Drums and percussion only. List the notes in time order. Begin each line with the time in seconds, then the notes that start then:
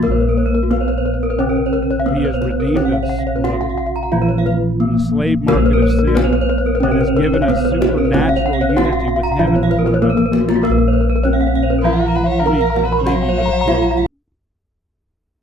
0.03 kendang low
0.71 kendang high
0.89 kendang slap
1.74 kendang low
1.91 kendang slap
2.09 kendang low
2.26 kendang slap
2.42 kendang high, kendang low
2.77 kendang high, kendang low
3.45 kendang high
3.61 kendang slap
4.29 kendang slap
4.46 kendang low
5.48 kendang high, kendang low
6.17 kendang high
7.00 kendang slap
7.17 kendang low
7.34 kendang slap
7.50 kendang low
7.66 kendang slap
7.82 kendang high, kendang low
8.14 kendang high, kendang low
8.30 kendang slap
8.78 kendang high
9.25 kendang slap
9.56 kendang slap
9.71 kendang low
9.87 kendang slap
10.03 kendang low
10.18 kendang low
10.33 kendang high
10.49 kendang high
10.65 kendang low
11.25 kendang high
11.55 kendang low
11.70 kendang slap
12.15 kendang low
12.46 kendang slap
12.61 kendang slap
12.76 kendang high
12.92 kendang slap
13.07 kendang high, kendang low
13.68 kendang high
13.98 kendang slap, kendang low